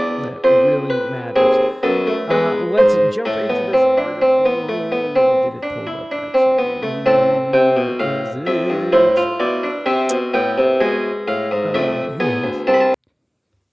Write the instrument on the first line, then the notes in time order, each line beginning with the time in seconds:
harpsichord
Already playing: E2 B3 D5
0.44 F2 C5
0.90 B4
1.36 D#2 C4 G#4
1.83 F#2 B3 A4
2.07 A3
2.30 E2 G#3 B4
2.78 G#2 C5
3.25 A2 A3 A4
3.50 B3
3.73 C4
3.98 D4
4.22 C4
4.45 B3
4.69 A3
4.92 B3
5.16 C4
5.63 D4
5.87 E4
6.11 D4
6.34 C4
6.58 B3
6.83 A3
7.06 A2 C4 A5
7.53 C3 G5
7.77 B2
7.99 A2 F5
8.47 F2 E5
8.70 G2
8.92 A2 E4 C5
9.17 F4
9.40 B2 E4 D5
9.63 D4
9.86 C3 C4 E5
10.10 B2
10.34 A2 B3 G5
10.58 C3
10.81 B2 G#3 G#5
11.28 A2 F5
11.51 G#2
11.74 F2 A3 E5
12.20 E2 B3 G#5
12.44 D2
12.67 C2 C4 A5
12.74 B5
12.80 A5